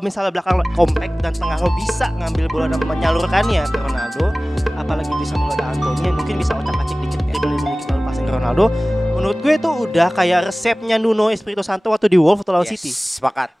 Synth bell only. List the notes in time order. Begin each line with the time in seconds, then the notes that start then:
1.43 C6
1.66 A5
1.82 A5
3.06 C6
3.43 E6
3.97 G6
5.12 C6
5.36 A5
5.51 A5
5.82 D6
6.66 C6
7.34 C6
7.66 F#5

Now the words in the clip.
misalnya belakang lo compact dan tengah lo bisa ngambil bola dan menyalurkannya ke Ronaldo, apalagi di samping lo ada Anthony yang mungkin bisa ocak-acik dikit, dribble-dribble dikit lalu passing ke Ronaldo. Menurut gue itu udah kayak resepnya Nuno Espirito Santo waktu di Wolves atau lawan yes, City. sepakat.